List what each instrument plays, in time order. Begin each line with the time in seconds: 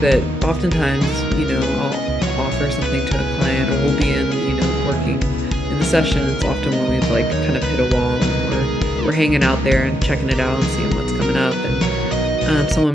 Already playing: string machine B2 D#3 G#3 B3 D#4, fm electric piano G#3 B3 D#4 A#4, clean electric guitar B3 D#4 A#4
0.11 fingered electric bass D#2, clean electric guitar D#4, kick, closed hi-hat
0.41 fingered electric bass C#2, clean electric guitar B3, kick, closed hi-hat
0.71 fingered electric bass C#2, lead electric guitar G#4, clean electric guitar A#4, kick, closed hi-hat
1.01 fingered electric bass C#2, clean electric guitar D#4, lead electric guitar A#4, snare, closed hi-hat
1.31 fingered electric bass C#2, string machine B2 G#3 B3 C#4 E4, fm electric piano G#3 B3 C#4 E4, clean electric guitar B3, kick, closed hi-hat
1.48 closed hi-hat
1.61 clean electric guitar B3 G#4, lead electric guitar B4, closed hi-hat
1.92 clean electric guitar B3, lead electric guitar D#5, closed hi-hat
2.08 fingered electric bass C#2
2.22 fingered electric bass C#2, clean electric guitar F#4, lead electric guitar C#5, snare, closed hi-hat
2.38 clean electric guitar G#4
2.51 fingered electric bass B1, clean electric guitar E4, closed hi-hat
2.81 fingered electric bass C#2, clean electric guitar B3, lead electric guitar B4, closed hi-hat
2.98 closed hi-hat
3.11 fingered electric bass C#2, clean electric guitar G#4, lead electric guitar B4, kick, closed hi-hat
3.41 fingered electric bass C#2, clean electric guitar E4, snare, closed hi-hat
3.70 fingered electric bass C2, fm electric piano G#3 B3 C#4 E4, clean electric guitar G#4, closed hi-hat
3.75 lead electric guitar A#4
3.88 closed hi-hat
4.01 fingered electric bass C#2, clean electric guitar B3 G#4, lead electric guitar A#4, kick, closed hi-hat
4.31 clean electric guitar B3, lead electric guitar G#4, closed hi-hat
4.48 fingered electric bass C#2
4.61 fingered electric bass C#2, clean electric guitar G#4, snare, closed hi-hat
4.91 fingered electric bass D#2, clean electric guitar E4, closed hi-hat
5.21 fingered electric bass C#2, clean electric guitar B3, kick, closed hi-hat
5.38 closed hi-hat
5.51 fingered electric bass C#2, clean electric guitar G#4, lead electric guitar G#4, kick, closed hi-hat
5.81 fingered electric bass C#2, fm electric piano G#3 B3 C#4 E4, clean electric guitar E4, lead electric guitar A#4, snare, closed hi-hat
6.12 fingered electric bass C2, clean electric guitar G#4, kick, open hi-hat
6.28 closed hi-hat
6.40 fingered electric bass C#2, string machine B2 D#3 D#4, fm electric piano G#3 B3 D#4 A#5, clean electric guitar B3 A#4, lead electric guitar B4, kick, closed hi-hat
6.72 clean electric guitar B3, lead electric guitar D#5, closed hi-hat
6.88 fingered electric bass C#2
7.02 fingered electric bass C#2, clean electric guitar A#4, snare, closed hi-hat
7.32 fingered electric bass D#2, clean electric guitar D#4, lead electric guitar C#5, closed hi-hat
7.61 fingered electric bass C#2, clean electric guitar B3, lead electric guitar B4, closed hi-hat
7.91 fingered electric bass C#2, clean electric guitar A#4, kick, closed hi-hat
8.21 fingered electric bass C#2, clean electric guitar D#4, lead electric guitar B4, snare, closed hi-hat
8.52 fingered electric bass C2, lead electric guitar G#4, clean electric guitar A#4, closed hi-hat
8.80 fingered electric bass C#2, fm electric piano G#3 B3 D#4 A#4, clean electric guitar B3 A#4, string machine C#4, kick, closed hi-hat
9.11 clean electric guitar B3, closed hi-hat
9.28 fingered electric bass C#2
9.41 fingered electric bass C#2, clean electric guitar A#4, snare, closed hi-hat
9.71 fingered electric bass D#2, clean electric guitar D#4, kick, closed hi-hat
10.01 fingered electric bass C#2, clean electric guitar B3, kick, closed hi-hat
10.31 fingered electric bass C#2, lead electric guitar G#4, clean electric guitar A#4, kick, closed hi-hat
10.61 fingered electric bass C#2, clean electric guitar D#4, snare, closed hi-hat
10.90 fingered electric bass B1, fm electric piano F#3 B3 D#4 A#5, clean electric guitar F#3, string machine F#3 B3 F#4, kick, closed hi-hat
11.08 closed hi-hat
11.21 clean electric guitar F#3 A#4, lead electric guitar A#4, closed hi-hat
11.51 clean electric guitar B3, lead electric guitar B4, closed hi-hat
11.68 fingered electric bass B1
11.81 fingered electric bass B1, clean electric guitar A#4, lead electric guitar C#5, snare, closed hi-hat
12.11 fingered electric bass B1, clean electric guitar D#4, lead electric guitar D#5, closed hi-hat
12.41 fingered electric bass B1, clean electric guitar B3, closed hi-hat
12.58 closed hi-hat
12.71 fingered electric bass B1, clean electric guitar A#4, kick, closed hi-hat